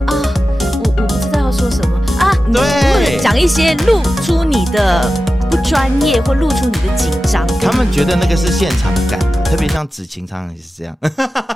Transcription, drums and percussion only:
0.11 open hi-hat
0.24 closed hi-hat
0.36 kick, closed hi-hat
0.60 open hi-hat
0.73 closed hi-hat
0.85 kick, closed hi-hat
1.09 open hi-hat
1.22 closed hi-hat
1.34 kick, closed hi-hat
1.58 kick, open hi-hat
1.71 closed hi-hat
1.83 kick, closed hi-hat
2.08 open hi-hat
2.21 closed hi-hat
2.32 kick, closed hi-hat
2.57 open hi-hat
2.70 closed hi-hat
2.81 kick, closed hi-hat
2.94 closed hi-hat
3.06 open hi-hat
3.19 closed hi-hat
3.31 kick, closed hi-hat
3.55 open hi-hat
3.68 closed hi-hat
3.80 kick, clap, closed hi-hat
4.04 open hi-hat
4.17 closed hi-hat
4.29 kick, closed hi-hat
4.53 open hi-hat
4.66 closed hi-hat
4.78 kick, clap, closed hi-hat
5.03 open hi-hat
5.16 closed hi-hat
5.27 kick, closed hi-hat
5.52 kick, open hi-hat
5.65 closed hi-hat
5.76 kick, clap, closed hi-hat
6.01 open hi-hat
6.14 closed hi-hat
6.26 kick, closed hi-hat
6.50 open hi-hat
6.63 closed hi-hat
6.75 kick, clap, closed hi-hat
6.99 open hi-hat
7.12 closed hi-hat
7.24 kick, closed hi-hat
7.49 open hi-hat
7.62 closed hi-hat
7.73 kick, clap, closed hi-hat
7.98 open hi-hat
8.11 closed hi-hat
8.22 kick, closed hi-hat
8.47 open hi-hat
8.60 closed hi-hat
8.71 kick, clap, closed hi-hat
8.96 open hi-hat
9.09 closed hi-hat
9.21 kick, closed hi-hat
9.34 closed hi-hat
9.45 kick, open hi-hat
9.58 closed hi-hat
9.70 kick, clap, closed hi-hat

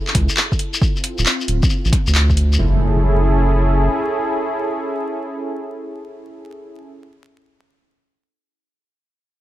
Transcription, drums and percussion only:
0.07 clap, shekere
0.15 kick, snare, open hi-hat
0.29 shekere
0.37 clap, shekere
0.52 kick, shekere
0.59 open hi-hat
0.74 shekere
0.82 kick, shekere
0.96 shekere
1.04 open hi-hat
1.18 shekere
1.26 clap, shekere
1.41 shekere
1.48 open hi-hat
1.63 kick, shekere
1.70 shekere
1.85 shekere
1.93 kick, snare, open hi-hat
2.07 shekere
2.14 clap, shekere
2.30 kick, shekere
2.37 open hi-hat
2.53 shekere

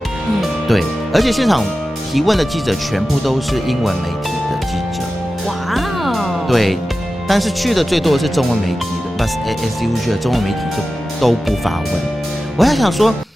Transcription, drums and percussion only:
0.05 kick, crash
0.43 closed hi-hat
0.81 closed hi-hat
1.19 kick, cross-stick, closed hi-hat
1.58 closed hi-hat
1.96 closed hi-hat
2.34 kick, closed hi-hat
2.72 closed hi-hat
3.10 closed hi-hat
3.48 kick, cross-stick, closed hi-hat
3.86 closed hi-hat
4.24 closed hi-hat
4.62 kick, closed hi-hat
5.00 closed hi-hat
5.38 closed hi-hat
5.76 kick, snare, closed hi-hat
6.14 closed hi-hat
6.52 closed hi-hat
6.90 kick, closed hi-hat
7.28 closed hi-hat
7.66 closed hi-hat
8.04 snare, closed hi-hat
8.43 closed hi-hat
8.81 closed hi-hat
9.19 kick, closed hi-hat
9.57 closed hi-hat
9.95 closed hi-hat
10.33 kick, snare, closed hi-hat
10.71 closed hi-hat
11.10 closed hi-hat
11.47 kick, closed hi-hat
11.85 closed hi-hat
12.24 closed hi-hat
12.61 kick, snare, closed hi-hat
12.99 closed hi-hat

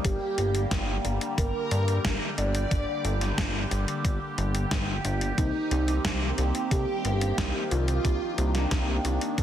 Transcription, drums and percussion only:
0.05 kick, closed hi-hat
0.38 closed hi-hat
0.55 closed hi-hat
0.71 kick, snare, closed hi-hat
1.05 closed hi-hat
1.21 closed hi-hat
1.38 kick, closed hi-hat
1.71 closed hi-hat
1.88 closed hi-hat
2.05 kick, snare, closed hi-hat
2.38 closed hi-hat
2.55 closed hi-hat
2.71 kick, closed hi-hat
3.05 closed hi-hat
3.21 snare, closed hi-hat
3.38 kick, snare, closed hi-hat
3.71 closed hi-hat
3.88 closed hi-hat
4.05 kick, closed hi-hat
4.38 closed hi-hat
4.55 closed hi-hat
4.71 kick, snare, closed hi-hat
5.05 closed hi-hat
5.21 closed hi-hat
5.38 kick, closed hi-hat
5.71 closed hi-hat
5.88 closed hi-hat
6.05 kick, snare, closed hi-hat
6.38 closed hi-hat
6.55 closed hi-hat
6.71 kick, closed hi-hat
7.05 closed hi-hat
7.21 closed hi-hat
7.38 kick, snare, closed hi-hat
7.71 closed hi-hat
7.88 closed hi-hat
8.05 kick, closed hi-hat
8.38 closed hi-hat
8.55 snare, closed hi-hat
8.71 kick, snare, closed hi-hat
9.05 closed hi-hat
9.21 closed hi-hat
9.38 kick, closed hi-hat

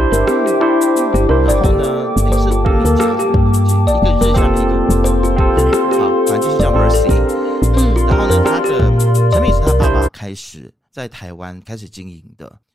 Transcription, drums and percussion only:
0.13 cabasa
0.27 cross-stick, cabasa
0.47 cabasa
0.82 cabasa
0.97 cabasa
1.16 cabasa
1.50 cabasa
1.64 kick, cabasa
1.84 cabasa
2.18 cabasa
2.33 cabasa
2.52 cabasa
2.66 kick
2.86 cabasa
3.00 cross-stick, cabasa
3.20 cabasa
3.34 kick
3.54 cabasa
3.69 cabasa
3.88 cabasa
4.22 cabasa
4.36 kick, cabasa
4.57 cabasa
4.91 cabasa
5.06 cabasa
5.25 cabasa
5.38 kick
5.59 cabasa
5.73 cross-stick, cabasa
5.93 cabasa
6.27 cabasa
6.42 cabasa
6.61 cabasa
6.95 cabasa
7.09 kick, cabasa
7.29 cabasa
7.63 cabasa
7.78 cabasa
7.98 cabasa
8.11 kick
8.31 cabasa
8.46 cross-stick, cabasa
8.66 cabasa
8.80 kick
9.00 cabasa
9.15 cabasa
9.34 cabasa
9.68 cabasa
9.82 kick, cabasa
10.02 cabasa

